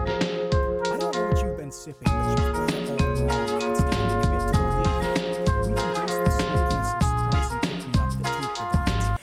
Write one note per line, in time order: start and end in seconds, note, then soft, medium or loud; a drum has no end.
0.06 1.05 F3 loud
0.06 1.05 F4 medium
0.06 1.06 G#4 medium
0.06 0.19 A#4 medium
0.06 1.06 C5 loud
0.06 snare soft
0.21 snare loud
0.21 snare medium
0.21 closed hi-hat medium
0.52 0.67 C5 medium
0.52 kick medium
0.52 closed hi-hat medium
0.82 0.98 A#4 medium
0.82 closed hi-hat medium
0.99 1.12 G#4 medium
0.99 closed hi-hat medium
1.12 1.44 F3 medium
1.12 1.42 F4 medium
1.12 1.44 F4 medium
1.12 1.45 G#4 medium
1.12 1.45 C5 loud
1.12 closed hi-hat medium
1.32 kick medium
2.05 2.32 A#1 loud
2.05 2.92 A#3 medium
2.05 2.92 F4 medium
2.05 2.52 G#4 loud
2.05 2.93 G#4 medium
2.05 2.93 C#5 loud
2.05 kick loud
2.05 closed hi-hat loud
2.05 shaker medium
2.23 shaker medium
2.37 2.48 C#4 loud
2.37 2.48 F4 loud
2.37 2.48 G#4 loud
2.37 kick loud
2.37 closed hi-hat medium
2.54 2.66 A#4 medium
2.54 shaker medium
2.68 snare loud
2.68 snare medium
2.68 closed hi-hat loud
2.68 shaker medium
2.86 shaker soft
2.98 3.25 C2 medium
2.98 3.56 A#3 medium
2.98 3.56 F4 medium
2.98 3.57 G#4 medium
2.98 3.14 C5 medium
2.98 3.57 C#5 loud
2.98 kick medium
2.98 closed hi-hat medium
2.98 shaker soft
3.16 shaker medium
3.28 3.70 C#4 medium
3.28 3.70 F4 loud
3.28 3.70 G#4 loud
3.28 3.45 A#4 loud
3.28 shaker medium
3.32 closed hi-hat medium
3.47 3.59 G#4 medium
3.47 closed hi-hat medium
3.47 shaker medium
3.59 4.46 A#3 loud
3.59 4.47 F4 medium
3.59 4.49 F4 medium
3.59 4.47 G#4 medium
3.59 4.47 C#5 loud
3.59 closed hi-hat medium
3.78 3.90 C#2 loud
3.78 kick medium
3.78 shaker soft
3.92 4.18 G#1 loud
3.92 snare loud
3.92 snare medium
3.92 closed hi-hat loud
3.92 shaker medium
4.09 shaker soft
4.23 4.49 F#1 medium
4.23 kick medium
4.23 closed hi-hat medium
4.23 shaker medium
4.40 shaker soft
4.53 4.80 F1 loud
4.53 4.97 F3 medium
4.53 4.97 F4 medium
4.53 4.99 G#4 loud
4.53 4.98 G#4 medium
4.53 4.98 C5 loud
4.53 kick loud
4.53 closed hi-hat loud
4.53 shaker medium
4.71 shaker medium
4.84 5.00 F1 medium
4.84 4.96 C4 loud
4.84 4.96 F4 loud
4.84 4.96 G#4 loud
4.84 kick loud
4.84 closed hi-hat medium
5.00 6.00 F3 loud
5.00 6.00 F4 medium
5.00 6.01 G#4 medium
5.00 5.14 A#4 medium
5.00 6.01 C5 loud
5.00 snare soft
5.00 shaker medium
5.15 snare loud
5.15 snare medium
5.15 closed hi-hat loud
5.15 shaker medium
5.33 shaker soft
5.46 5.73 G#1 medium
5.46 5.62 C5 medium
5.46 kick medium
5.46 closed hi-hat medium
5.46 shaker medium
5.63 shaker medium
5.76 6.17 C4 loud
5.76 6.17 F4 loud
5.76 6.17 G#4 loud
5.76 5.92 A#4 medium
5.76 closed hi-hat medium
5.76 shaker medium
5.95 6.07 G#4 medium
5.95 closed hi-hat medium
5.95 shaker medium
6.07 6.65 F3 medium
6.07 6.97 F4 medium
6.07 6.66 F4 medium
6.07 6.66 G#4 medium
6.07 6.67 C5 loud
6.07 closed hi-hat medium
6.25 6.38 G#1 medium
6.25 kick medium
6.25 shaker medium
6.39 snare loud
6.39 closed hi-hat loud
6.39 shaker medium
6.55 kick loud
6.55 shaker soft
6.70 6.85 G#1 medium
6.70 closed hi-hat medium
6.70 shaker medium
6.87 shaker medium
7.01 7.27 A#1 loud
7.01 7.47 G#4 loud
7.01 kick loud
7.01 closed hi-hat loud
7.01 shaker medium
7.18 shaker soft
7.32 7.44 C#4 loud
7.32 7.44 F4 loud
7.32 7.44 G#4 loud
7.32 kick loud
7.32 closed hi-hat medium
7.50 7.62 A#4 medium
7.50 shaker medium
7.63 snare loud
7.63 snare medium
7.63 closed hi-hat loud
7.63 shaker medium
7.80 shaker soft
7.94 8.20 C2 medium
7.94 8.10 C5 medium
7.94 kick medium
7.94 closed hi-hat medium
7.94 shaker medium
8.10 shaker medium
8.24 8.44 C#4 loud
8.24 8.44 F4 medium
8.24 8.44 G#4 loud
8.24 8.41 A#4 medium
8.24 closed hi-hat medium
8.24 shaker medium
8.42 8.54 G#4 medium
8.42 closed hi-hat medium
8.42 shaker medium
8.55 9.17 F4 medium
8.55 closed hi-hat medium
8.73 8.85 C#2 loud
8.73 kick medium
8.73 shaker soft
8.87 9.13 G#1 loud
8.87 snare loud
8.87 closed hi-hat loud
8.87 shaker medium
9.04 shaker soft